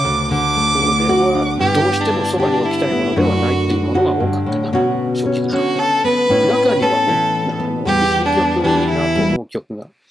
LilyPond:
<<
  \new Staff \with { instrumentName = "Violin" } { \time 3/4 \key d \major \tempo 4 = 116 d'''8 d'''2~ d'''8 | g'8. d'8. d'8 e'4 | fis'4. r4. | r4. fis'8 a'8 b'8~ |
b'4 a'4. r8 | g'8. d'8. d'8 e'4 | }
  \new Staff \with { instrumentName = "Nylon-string guitar" } { \time 3/4 \key d \major << { r4 a8 d'8 fis'8 d'8 | <b e'>4 e'8 g'4 b8 | <a d'>4 d'8 fis'4. | <b cis' fis'>4 cis'8 cis'4 b8 |
<b cis' e'>4 cis'8 e'4 b8 | <g b>4 b8 g'4 g8 | } \\ { d,8 d2~ d8 | g,4. d4. | fis,4. d8 g,8 a,8 | b,4. d4. |
a,4. e4. | e,4. e4. | } >> }
>>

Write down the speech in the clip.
これはどうしてもそばに置きたいものではないっていうものが多かったな。正直なところ。中にはね、あの、1、2曲いいなと思う曲が